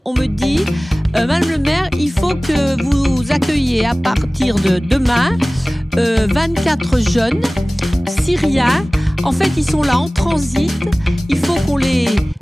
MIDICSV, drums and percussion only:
0, 0, Header, 1, 2, 480
1, 0, Start_track
1, 0, Key_signature, -4, "minor"
1, 0, Tempo, 500417
1, 159, Time_signature, 4, 2, 24, 8
1, 11831, End_track
2, 0, Start_track
2, 0, Title_t, "Drums"
2, 154, Note_on_c, 9, 42, 64
2, 157, Note_on_c, 9, 36, 80
2, 250, Note_off_c, 9, 42, 0
2, 253, Note_off_c, 9, 36, 0
2, 399, Note_on_c, 9, 42, 46
2, 495, Note_off_c, 9, 42, 0
2, 538, Note_on_c, 9, 38, 24
2, 634, Note_off_c, 9, 38, 0
2, 638, Note_on_c, 9, 42, 63
2, 734, Note_off_c, 9, 42, 0
2, 875, Note_on_c, 9, 42, 53
2, 877, Note_on_c, 9, 36, 66
2, 971, Note_off_c, 9, 42, 0
2, 973, Note_off_c, 9, 36, 0
2, 1008, Note_on_c, 9, 36, 69
2, 1104, Note_off_c, 9, 36, 0
2, 1117, Note_on_c, 9, 42, 64
2, 1213, Note_off_c, 9, 42, 0
2, 1356, Note_on_c, 9, 42, 47
2, 1359, Note_on_c, 9, 38, 60
2, 1452, Note_off_c, 9, 42, 0
2, 1455, Note_off_c, 9, 38, 0
2, 1596, Note_on_c, 9, 42, 63
2, 1692, Note_off_c, 9, 42, 0
2, 1844, Note_on_c, 9, 42, 47
2, 1940, Note_off_c, 9, 42, 0
2, 1976, Note_on_c, 9, 42, 49
2, 2072, Note_off_c, 9, 42, 0
2, 2082, Note_on_c, 9, 36, 85
2, 2088, Note_on_c, 9, 42, 63
2, 2178, Note_off_c, 9, 36, 0
2, 2184, Note_off_c, 9, 42, 0
2, 2329, Note_on_c, 9, 42, 47
2, 2332, Note_on_c, 9, 38, 25
2, 2425, Note_off_c, 9, 42, 0
2, 2427, Note_off_c, 9, 38, 0
2, 2457, Note_on_c, 9, 42, 49
2, 2553, Note_off_c, 9, 42, 0
2, 2561, Note_on_c, 9, 42, 60
2, 2657, Note_off_c, 9, 42, 0
2, 2799, Note_on_c, 9, 36, 67
2, 2800, Note_on_c, 9, 42, 50
2, 2895, Note_off_c, 9, 36, 0
2, 2896, Note_off_c, 9, 42, 0
2, 2928, Note_on_c, 9, 36, 65
2, 3024, Note_off_c, 9, 36, 0
2, 3036, Note_on_c, 9, 42, 58
2, 3132, Note_off_c, 9, 42, 0
2, 3279, Note_on_c, 9, 42, 46
2, 3282, Note_on_c, 9, 38, 65
2, 3375, Note_off_c, 9, 42, 0
2, 3378, Note_off_c, 9, 38, 0
2, 3409, Note_on_c, 9, 42, 44
2, 3505, Note_off_c, 9, 42, 0
2, 3515, Note_on_c, 9, 42, 60
2, 3610, Note_off_c, 9, 42, 0
2, 3754, Note_on_c, 9, 42, 42
2, 3850, Note_off_c, 9, 42, 0
2, 3886, Note_on_c, 9, 42, 43
2, 3982, Note_off_c, 9, 42, 0
2, 3990, Note_on_c, 9, 42, 65
2, 3996, Note_on_c, 9, 36, 90
2, 4086, Note_off_c, 9, 42, 0
2, 4092, Note_off_c, 9, 36, 0
2, 4237, Note_on_c, 9, 42, 45
2, 4333, Note_off_c, 9, 42, 0
2, 4376, Note_on_c, 9, 38, 26
2, 4472, Note_off_c, 9, 38, 0
2, 4475, Note_on_c, 9, 42, 64
2, 4571, Note_off_c, 9, 42, 0
2, 4715, Note_on_c, 9, 42, 52
2, 4718, Note_on_c, 9, 36, 71
2, 4811, Note_off_c, 9, 42, 0
2, 4813, Note_off_c, 9, 36, 0
2, 4847, Note_on_c, 9, 38, 28
2, 4849, Note_on_c, 9, 36, 72
2, 4942, Note_off_c, 9, 38, 0
2, 4945, Note_off_c, 9, 36, 0
2, 4955, Note_on_c, 9, 42, 65
2, 5051, Note_off_c, 9, 42, 0
2, 5198, Note_on_c, 9, 42, 47
2, 5201, Note_on_c, 9, 38, 65
2, 5294, Note_off_c, 9, 42, 0
2, 5297, Note_off_c, 9, 38, 0
2, 5436, Note_on_c, 9, 42, 63
2, 5532, Note_off_c, 9, 42, 0
2, 5676, Note_on_c, 9, 42, 45
2, 5772, Note_off_c, 9, 42, 0
2, 5802, Note_on_c, 9, 42, 52
2, 5897, Note_off_c, 9, 42, 0
2, 5917, Note_on_c, 9, 42, 67
2, 5921, Note_on_c, 9, 36, 85
2, 6013, Note_off_c, 9, 42, 0
2, 6016, Note_off_c, 9, 36, 0
2, 6052, Note_on_c, 9, 36, 59
2, 6148, Note_off_c, 9, 36, 0
2, 6164, Note_on_c, 9, 42, 50
2, 6260, Note_off_c, 9, 42, 0
2, 6294, Note_on_c, 9, 42, 52
2, 6297, Note_on_c, 9, 38, 26
2, 6390, Note_off_c, 9, 42, 0
2, 6393, Note_off_c, 9, 38, 0
2, 6407, Note_on_c, 9, 42, 68
2, 6503, Note_off_c, 9, 42, 0
2, 6644, Note_on_c, 9, 36, 70
2, 6646, Note_on_c, 9, 46, 65
2, 6740, Note_off_c, 9, 36, 0
2, 6742, Note_off_c, 9, 46, 0
2, 6774, Note_on_c, 9, 36, 65
2, 6870, Note_off_c, 9, 36, 0
2, 6889, Note_on_c, 9, 42, 62
2, 6985, Note_off_c, 9, 42, 0
2, 7134, Note_on_c, 9, 42, 45
2, 7137, Note_on_c, 9, 38, 66
2, 7230, Note_off_c, 9, 42, 0
2, 7233, Note_off_c, 9, 38, 0
2, 7263, Note_on_c, 9, 42, 49
2, 7359, Note_off_c, 9, 42, 0
2, 7377, Note_on_c, 9, 42, 59
2, 7472, Note_off_c, 9, 42, 0
2, 7504, Note_on_c, 9, 38, 25
2, 7600, Note_off_c, 9, 38, 0
2, 7607, Note_on_c, 9, 36, 55
2, 7609, Note_on_c, 9, 42, 42
2, 7703, Note_off_c, 9, 36, 0
2, 7705, Note_off_c, 9, 42, 0
2, 7737, Note_on_c, 9, 42, 46
2, 7833, Note_off_c, 9, 42, 0
2, 7847, Note_on_c, 9, 36, 93
2, 7848, Note_on_c, 9, 42, 60
2, 7943, Note_off_c, 9, 36, 0
2, 7944, Note_off_c, 9, 42, 0
2, 8087, Note_on_c, 9, 42, 43
2, 8183, Note_off_c, 9, 42, 0
2, 8331, Note_on_c, 9, 42, 66
2, 8334, Note_on_c, 9, 38, 30
2, 8427, Note_off_c, 9, 42, 0
2, 8430, Note_off_c, 9, 38, 0
2, 8569, Note_on_c, 9, 36, 74
2, 8571, Note_on_c, 9, 42, 53
2, 8665, Note_off_c, 9, 36, 0
2, 8667, Note_off_c, 9, 42, 0
2, 8698, Note_on_c, 9, 36, 64
2, 8794, Note_off_c, 9, 36, 0
2, 8808, Note_on_c, 9, 42, 64
2, 8904, Note_off_c, 9, 42, 0
2, 9046, Note_on_c, 9, 42, 50
2, 9049, Note_on_c, 9, 38, 63
2, 9142, Note_off_c, 9, 42, 0
2, 9145, Note_off_c, 9, 38, 0
2, 9288, Note_on_c, 9, 42, 63
2, 9384, Note_off_c, 9, 42, 0
2, 9422, Note_on_c, 9, 38, 25
2, 9518, Note_off_c, 9, 38, 0
2, 9525, Note_on_c, 9, 42, 44
2, 9621, Note_off_c, 9, 42, 0
2, 9652, Note_on_c, 9, 42, 46
2, 9748, Note_off_c, 9, 42, 0
2, 9760, Note_on_c, 9, 42, 72
2, 9762, Note_on_c, 9, 36, 88
2, 9856, Note_off_c, 9, 42, 0
2, 9858, Note_off_c, 9, 36, 0
2, 9996, Note_on_c, 9, 42, 52
2, 10091, Note_off_c, 9, 42, 0
2, 10126, Note_on_c, 9, 42, 54
2, 10222, Note_off_c, 9, 42, 0
2, 10242, Note_on_c, 9, 42, 76
2, 10245, Note_on_c, 9, 38, 26
2, 10338, Note_off_c, 9, 42, 0
2, 10341, Note_off_c, 9, 38, 0
2, 10476, Note_on_c, 9, 42, 53
2, 10480, Note_on_c, 9, 36, 69
2, 10572, Note_off_c, 9, 42, 0
2, 10576, Note_off_c, 9, 36, 0
2, 10611, Note_on_c, 9, 36, 74
2, 10707, Note_off_c, 9, 36, 0
2, 10722, Note_on_c, 9, 42, 63
2, 10817, Note_off_c, 9, 42, 0
2, 10964, Note_on_c, 9, 42, 50
2, 10967, Note_on_c, 9, 38, 63
2, 11060, Note_off_c, 9, 42, 0
2, 11063, Note_off_c, 9, 38, 0
2, 11092, Note_on_c, 9, 42, 48
2, 11094, Note_on_c, 9, 38, 25
2, 11188, Note_off_c, 9, 42, 0
2, 11190, Note_off_c, 9, 38, 0
2, 11195, Note_on_c, 9, 42, 62
2, 11291, Note_off_c, 9, 42, 0
2, 11335, Note_on_c, 9, 38, 25
2, 11431, Note_off_c, 9, 38, 0
2, 11443, Note_on_c, 9, 42, 47
2, 11539, Note_off_c, 9, 42, 0
2, 11570, Note_on_c, 9, 42, 47
2, 11573, Note_on_c, 9, 38, 25
2, 11666, Note_off_c, 9, 42, 0
2, 11669, Note_off_c, 9, 38, 0
2, 11679, Note_on_c, 9, 36, 81
2, 11683, Note_on_c, 9, 42, 60
2, 11775, Note_off_c, 9, 36, 0
2, 11778, Note_off_c, 9, 42, 0
2, 11831, End_track
0, 0, End_of_file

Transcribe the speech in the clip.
on me dit, euh, Madame le maire, il faut que vous accueilliez à partir de demain euh, 24 jeunes syriens. En fait, ils sont là en transit. Il faut qu'on les,